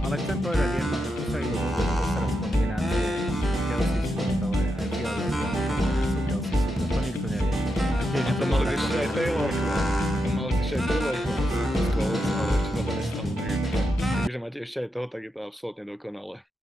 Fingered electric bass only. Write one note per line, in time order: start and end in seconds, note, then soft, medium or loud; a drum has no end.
0.03 0.22 C3 loud
0.28 0.47 C3 medium
0.54 0.64 G1 medium
0.77 1.15 D2 medium
1.28 1.47 D2 medium
1.52 1.71 C2 loud
1.79 1.89 G2 medium
1.91 muted fingered electric bass stroke soft
2.03 2.32 C2 loud
2.41 muted fingered electric bass stroke soft
2.53 2.63 G1 medium
2.78 2.97 E2 medium
3.28 3.38 B1 medium
3.53 3.72 C2 loud
3.79 3.98 B1 medium
4.03 4.30 C3 loud
4.28 4.47 A1 medium
4.54 4.64 G1 medium
4.78 5.16 D2 medium
5.28 5.47 D2 medium
5.52 5.71 C2 loud
5.78 5.88 G2 medium
5.91 muted fingered electric bass stroke soft
6.01 6.30 C2 loud
6.40 muted fingered electric bass stroke soft
6.53 6.62 G1 medium
6.77 6.96 E2 loud
7.27 7.37 B1 medium
7.52 7.71 C2 loud
7.76 7.95 B1 medium
8.02 8.21 C3 loud
8.27 8.45 C3 medium
8.51 8.61 G1 medium
8.77 9.14 D2 medium
9.27 9.46 D2 medium
9.51 9.70 C2 medium
9.76 9.86 G2 medium
9.89 muted fingered electric bass stroke soft
10.00 10.29 C2 loud
10.38 muted fingered electric bass stroke soft
10.51 10.61 G1 medium
10.75 10.94 E2 loud
11.24 11.34 B1 medium
11.49 11.68 C2 medium
11.74 11.93 B1 medium
11.99 12.18 C3 medium
12.23 12.43 C3 medium
12.49 12.59 G1 medium
12.73 13.11 D2 medium
13.23 13.42 G2 medium
13.47 13.67 C2 loud
13.74 13.84 G2 medium
13.87 muted fingered electric bass stroke soft
13.98 14.27 C2 medium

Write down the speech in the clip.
Ale chcem povedať jedno, že tu sa idú ľudia posrať z kombinácie Kelsey Swift, ale aj Philadelphia má kombináciu Kelsey Swift a to nikto nerieši. A tiež A je to to mal dobrá ísť ešte aj. Taylor k vám. To mal ešte aj Taylor k vám z, z Colts, ale ešte sa to nestalo, takže kebyže máte ešte aj toho, tak je to absolútne dokonalé.